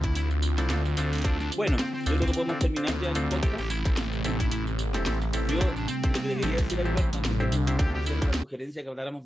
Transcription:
Already playing: D2 D3 C4 F4
0.04 E4, kick, closed hi-hat
0.15 D2 E4, closed hi-hat, tambourine
0.31 tambourine
0.42 tambourine
0.53 C#2
0.58 C4 D4 E4 F4 A4, snare, closed hi-hat, tambourine
0.70 D2 C4 D4 F4 A4, snare, closed hi-hat, tambourine
0.85 snare, tambourine
0.97 D2 C4 D4 F4 A4, closed hi-hat, tambourine
1.13 closed hi-hat, tambourine
1.15 closed hi-hat
1.18 closed hi-hat
1.22 D4 F4, kick, closed hi-hat
1.25 C4 D4 A4, closed hi-hat, tambourine
1.40 D4, tambourine
1.52 closed hi-hat, tambourine
1.67 C4 D4 F4 A4, kick, closed hi-hat, tambourine
1.79 C4, snare, closed hi-hat, tambourine
1.94 C4, tambourine
1.98 tambourine
2.01 tambourine
2.03 D2, closed hi-hat, tambourine
2.06 C4 D4 F4 A4, tambourine
2.10 tambourine
2.14 tambourine
2.17 tambourine
2.22 C4, kick, closed hi-hat
2.27 tambourine
2.33 closed hi-hat, tambourine
2.49 C4 D4 F4 A4, tambourine
2.61 kick, snare, closed hi-hat, tambourine
2.76 C4 D4 F4 C5, closed hi-hat, tambourine
2.88 D2, snare, closed hi-hat, tambourine
3.04 tambourine
3.15 C4 D4 F4 A4, closed hi-hat, tambourine
3.31 D2, closed hi-hat, tambourine
3.43 A1 C3 A3 C4 E4 G4 A4, kick, closed hi-hat, tambourine
3.58 A1 G4, tambourine
3.70 E4, tambourine
3.85 A1 C4 E4 G4 A4, kick, closed hi-hat, tambourine
3.97 snare, closed hi-hat, tambourine
4.13 tambourine
4.24 A1 C4 E4 G4 A4, snare, closed hi-hat, tambourine
4.40 E4, kick, closed hi-hat, tambourine
4.51 A1 E4, closed hi-hat, tambourine
4.67 tambourine
4.79 tambourine
4.94 C4 E4 G4 A4, snare, closed hi-hat, tambourine
5.06 A1 C4 E4 G4 A4, snare, closed hi-hat, tambourine
5.22 snare, tambourine
5.33 A1 C4 E4 G4 A4, closed hi-hat, tambourine
5.49 D4, closed hi-hat, tambourine
5.61 G3 C4 D4 E4 G4 A4, kick, closed hi-hat, tambourine
5.76 D4, tambourine
5.88 C4, tambourine
6.04 C4 E4 G4 A4, kick, closed hi-hat, tambourine
6.15 snare, closed hi-hat, tambourine
6.31 tambourine
6.43 A1 C4 E4 G4 A4, closed hi-hat, tambourine
6.58 kick, closed hi-hat, tambourine
6.70 A1, closed hi-hat, tambourine
6.85 C4 E4 G4 A4, tambourine
6.97 C4 E4 G4 C5, kick, snare, tambourine
7.13 A1, closed hi-hat, tambourine
7.24 A1, snare, closed hi-hat, tambourine
7.40 C4 E4 G4 C5, tambourine
7.52 C2, closed hi-hat, tambourine
7.67 C4 E4 G4 C5, closed hi-hat, tambourine
7.79 D2 D3 C4 D4 F4 G4 A4, kick, closed hi-hat, tambourine
7.95 D2 G4
8.06 E4, tambourine
8.22 D2 C4 D4 F4 G4, kick, closed hi-hat, tambourine
8.34 snare, closed hi-hat, tambourine

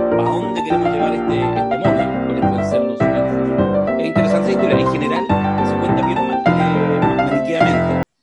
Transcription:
Already playing: A#1 A#2 A#3 D4 G4 C5
0.00 D5
0.11 A#1 A#2 A#4
0.26 A#5
0.42 A#3 D4 G4
0.57 A5
0.70 A#1 A#2 G5
0.85 F5
0.99 A#3 D4 G4 G5
1.27 A#1 A#2
1.42 A5
1.56 A#3 D4 G4 G5
1.71 F5
1.84 C2 C3 E5
1.99 F5
2.14 A#3 C4 G4
2.42 G1 G2 G5
2.58 E5
2.71 A#3 C4 G4 D5
3.00 C2 C3 E5
3.15 D5
3.30 A#3 C4 G4
3.58 G1 G2 C5
3.74 D5
3.87 A#3 C4 G4 E5
4.16 G1 G2 E5
4.30 D5
4.44 A#3 C4 G4
4.59 E5
4.72 C2 C3 C5
4.86 C6
5.01 A#3 C4 G4
5.16 A#5
5.29 G1 G2 A5
5.44 G5
5.58 A#3 C4 G4 A5
5.89 C2 C3
6.03 A#5
6.16 A#3 C4 G4 A5
6.33 G5
6.46 F1 F2 F5
6.60 G5
6.74 A3 C4 A4
7.02 C2 C3 A5
7.19 F5
7.31 A3 C4 A4 E5
7.60 F1 F2 F5
7.74 E5
7.89 A3 C4 A4

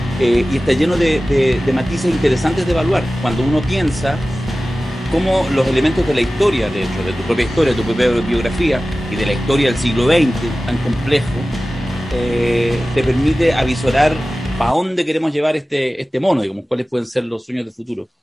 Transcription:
Already playing: F#1 B1 F#2 B2
0.10 B1 F#2 B2, snare, open hi-hat
0.34 F#1 B1 F#2 B2, kick, open hi-hat
0.69 open hi-hat
0.93 G1, snare, open hi-hat
1.26 B1 F#2 B2, kick, open hi-hat
1.52 A1, kick, open hi-hat
1.86 kick, snare, open hi-hat
2.10 F#1 B1 F#2 B2, snare, open hi-hat
2.45 B1 F#2 B2, open hi-hat
2.69 B0 B1 F#2 B2, kick, open hi-hat
2.74 B2
3.05 open hi-hat
3.29 B0, snare, open hi-hat
3.63 D1 B1 F#2 B2, kick, open hi-hat
3.88 E1, kick, open hi-hat
4.22 kick, open hi-hat
4.46 F#1 B1 F#2 B2, snare, open hi-hat
4.81 B1 F#2 B2, open hi-hat
5.04 F#1 B1 F#2 B2, kick, open hi-hat
5.40 open hi-hat
5.65 G1, snare, open hi-hat
5.99 B1 F#2 B2, kick, open hi-hat
6.23 A1, kick, open hi-hat
6.58 kick, open hi-hat
6.82 F#1 B1 F#2 B2, snare, open hi-hat
7.16 B1 F#2 B2, snare, open hi-hat
7.40 B0 B1 F#2 B2, kick, crash
7.74 open hi-hat
7.99 B0, snare, open hi-hat
8.33 D1 B1 F#2 B2, kick, open hi-hat
8.58 E1, kick, open hi-hat
8.92 kick, open hi-hat
9.16 F#1 B1 F#2 B2, snare, open hi-hat
9.51 B1 F#2 B2, open hi-hat
9.74 F#1 B1 F#2 B2, kick, open hi-hat
10.10 open hi-hat
10.34 G1, snare, open hi-hat
10.68 B1 F#2 B2, kick, open hi-hat
10.93 A1, kick, open hi-hat
11.28 kick, open hi-hat
11.50 F#1 B1 F#2 B2, snare, open hi-hat
11.85 B1 F#2 B2, snare, open hi-hat
12.09 B0 B1 F#2 B2, kick, open hi-hat
12.46 open hi-hat
12.69 B0, snare, open hi-hat
13.03 D1 B1 F#2 B2, kick, open hi-hat
13.28 E1, kick, open hi-hat
13.62 kick, open hi-hat
13.86 F#1 B1 F#2 B2, snare, open hi-hat
14.21 B1 F#2 B2, open hi-hat
14.45 F#1 B1 F#2 B2, kick, open hi-hat

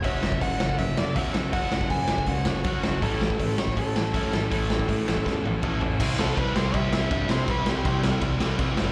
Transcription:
0.04 F#1 F#2 C#3 F#3 C#4 F#4 A4 E5, kick, open hi-hat
0.22 F#1 F#2 C#3 F#3 C#4, snare
0.32 kick
0.41 F#1 F#2 C#3 F#3 C#4 F#5, kick, open hi-hat
0.59 F#2 C#3 F#3 C#4, snare
0.69 kick
0.79 F#1 F#2 C#3 F#3 C#4 E5, kick, open hi-hat
0.97 F#1 F#2 C#3 F#3 C#4 D5, snare
1.16 E2 F#2 C#3 F#3 C#4 F#4 E5, kick, open hi-hat
1.33 F#2 C#3 F#3 C#4 F#4 A4, snare
1.53 F#1 F#2 C#3 F#3 C#4 F#4 A4 F#5, kick, open hi-hat
1.72 F#1 F#2 C#3 F#3 C#4, snare
1.81 kick
1.90 F#2 C#3 F#3 C#4 G#5, kick, open hi-hat
2.08 F#1 F#2 C#3 F#3 C#4, snare
2.18 kick
2.26 C#2 F#2 C#3 F#3 C#4 F#5, kick, open hi-hat
2.45 F#1 F#2 C#3 F#3 C#4 F#4, snare
2.64 F#1 F#2 C#3 F#3 C#4 F#4, kick, open hi-hat
2.83 F#1 F#2 C#3 F#3 C#4 F#4 A4, snare
3.02 A1 A2 E3 A3 C#4 E4 A4, kick, open hi-hat
3.21 A1 A2 E3 A3 C#4, snare
3.30 kick
3.39 A1 A2 E3 A3 C#4, kick, open hi-hat
3.58 A2 E3 A3 C#4 C#5, snare
3.68 kick
3.76 A1 A2 E3 A3 C#4 A4, kick, open hi-hat
3.95 A1 A2 E3 A3 C#4, snare
4.13 F#2 A2 E3 A3 C#4 E4, kick, open hi-hat
4.31 A2 E3 A3 C#4 E4 A4, snare
4.51 A1 A2 E3 A3 C#4 E4 A4, kick, open hi-hat
4.69 A1 A2 E3 A3 C#4, snare
4.80 kick
4.88 A2 E3 A3 C#4, kick, open hi-hat
5.06 A1 A2 E3 A3 C#4, snare
5.17 kick
5.25 E2 A2 E3 A3 C#4, kick, snare
5.44 A1 A2 E3 A3 C#4, high tom
5.62 A1 A2 E3 A3 C#4 E4, kick, mid tom
5.81 A1 A2 E3 A3 C#4 E4 A4, floor tom
5.99 C2 C3 E3 G3 C4 E4, kick, crash
6.18 C2 C3 E3 G3 C4 E4 A4, snare
6.36 C2 C3 E3 G3 C4 E4 B4, kick, crash
6.54 C2 C3 E3 G3 C4 E4 C5, snare
6.73 C2 C3 E3 G3 C4 E4 E5, kick, crash
6.91 C2 C3 E3 G3 C4 E4, snare
7.10 G2 C3 E3 G3 C4 E4, kick, crash
7.29 C3 E3 G3 C4 E4 C5, snare
7.47 C2 C3 E3 G3 C4 E4 B4, kick, crash
7.66 C2 C3 E3 G3 C4 E4 G4, snare
7.84 C2 C3 E3 G3 C4 E4, kick, crash
8.03 C2 C3 E3 G3 C4 E4, snare
8.21 C2 C3 E3 G3 C4 E4, kick, crash
8.40 C2 C3 E3 G3 C4 E4, snare
8.59 C2 C3 E3 G3 C4 E4, kick, crash
8.76 G1 C3 E3 G3 C4, snare
8.80 E4

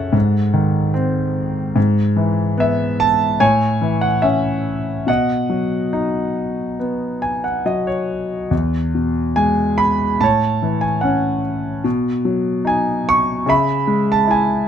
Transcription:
Already playing: F#2 C#3 C#4 A4 C#5 E5 F#5
0.13 G#2
0.54 D#3
0.94 C4
1.76 G#2
2.16 E3
2.58 B3 E5
3.00 A5
3.40 A2 C#5 G#5
3.81 E3
4.01 F#5
4.22 C#4 E5
5.06 B2 D#5 F#5
5.50 F#3
5.93 D#4
6.80 B3
7.22 G#5
7.44 F#5
7.66 F#3 D#5
7.87 C#5
8.51 E2
8.95 B2
9.36 G#3 G#5
9.78 B5
10.21 A2 C#5 A5
10.62 E3
10.81 G#5
11.01 C#4 F#5
11.84 B2
12.25 F#3
12.65 D#4 G#5
13.09 C#6
13.46 C#3 E5 B5
13.87 G#3
14.12 A5
14.27 E4 G#5

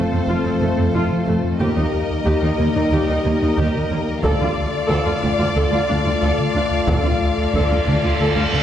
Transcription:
Already playing: A3 C4 F4 A4 C5 F5
0.12 F2 C4
0.28 F1 F2 F4
0.45 F2 C4
0.61 F1 F2 F3 A3
0.77 F2 C4
0.93 F1 F2 F4
1.11 F3
1.27 F1 F2 A3
1.44 F2
1.60 D#2 G3 A#3 D#4 G4 A#4 D#5
1.76 D#2 D#4
1.93 D#2
2.10 D#2
2.26 D#2 G4
2.42 D#2 D#4
2.59 D#2 D#3 A#3
2.75 D#2 D#4
2.92 D#2 G4
3.09 D#2 D#4
3.25 D#2 D#3 A#3
3.42 D#2 D#4
3.57 D#2 G4
3.75 D#3
3.91 D#2 A#3
4.08 D#2
4.23 D2 A3 F4 A4 D5 F5, taiko
4.41 D2 F4
4.57 D2
4.74 D2
4.89 D2 A4
5.06 D2 F4
5.22 D2 D3 D4, taiko
5.39 D2 F4
5.56 D2 A4
5.72 D2 F4
5.89 D2 D3 D4
6.05 D2 F4
6.22 D2 A4
6.38 D3
6.55 D2 D4
6.71 D2
6.87 D2 A4, taiko, reverse cymbal
7.04 D2 F4
7.21 D2
7.38 D2
7.54 D2 A4, taiko
7.70 D2 F4
7.87 D2 D3 D4
8.03 D2 F4
8.19 D2 A4
8.35 D2 F4
8.52 D2 D3 D4

